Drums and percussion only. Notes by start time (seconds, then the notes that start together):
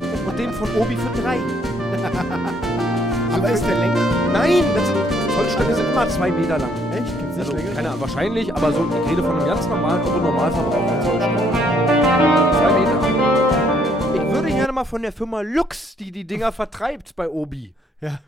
0.15 concert bass drum, snare
0.65 concert bass drum, snare, crash
0.81 snare
0.98 snare
1.15 concert bass drum, snare
1.48 snare
1.64 concert bass drum, snare
1.97 snare
2.13 concert bass drum, snare
2.46 snare
2.63 concert bass drum, snare
2.79 snare
2.96 snare
3.12 concert bass drum, snare
3.45 snare
3.62 concert bass drum, snare
3.94 snare
4.11 concert bass drum, snare
4.44 snare
4.60 concert bass drum, snare, crash
4.77 snare
4.93 snare
5.10 concert bass drum, snare
5.43 snare
5.59 concert bass drum, snare
5.93 snare
6.09 concert bass drum, snare
6.42 snare
6.58 concert bass drum, snare
6.75 snare
6.91 snare
7.08 concert bass drum, snare
7.41 snare
7.57 concert bass drum, snare
8.07 concert bass drum, snare
8.57 concert bass drum, snare, crash
8.74 snare
8.90 snare
9.07 concert bass drum, snare
9.39 snare
9.56 concert bass drum, snare
9.88 snare
10.05 concert bass drum, snare
10.38 snare
10.54 concert bass drum, snare
10.70 snare
10.87 snare
11.04 concert bass drum, snare
11.37 snare
11.54 concert bass drum, snare
11.87 snare
12.03 concert bass drum, snare
12.36 snare
12.52 concert bass drum, snare, crash
12.69 snare
12.85 snare
13.02 concert bass drum, snare
13.35 snare
13.51 concert bass drum, snare
13.84 snare
14.00 concert bass drum, snare
14.33 snare
14.50 concert bass drum, snare